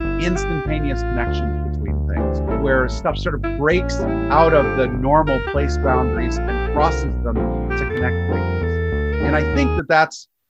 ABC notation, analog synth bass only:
X:1
M:4/4
L:1/16
Q:"Swing 16ths" 1/4=98
K:Aphr
V:1 name="Analog synth bass" clef=bass
G,,,3 A,,, A,,,4 D,,4 D,,4 | A,,,3 G,,, G,,,3 B,,, B,,,2 A,,,2 B,,,2 ^G,,,2 | G,,,3 D,, D,,4 B,,,4 C,,2 =B,,,2 | B,,,3 F,, F,,4 E,,2 D,,2 _E,,2 E,,2 |]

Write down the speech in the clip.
instantaneous connections between things where stuff sort of breaks out of the normal place boundaries and crosses them to connect things and i think that that's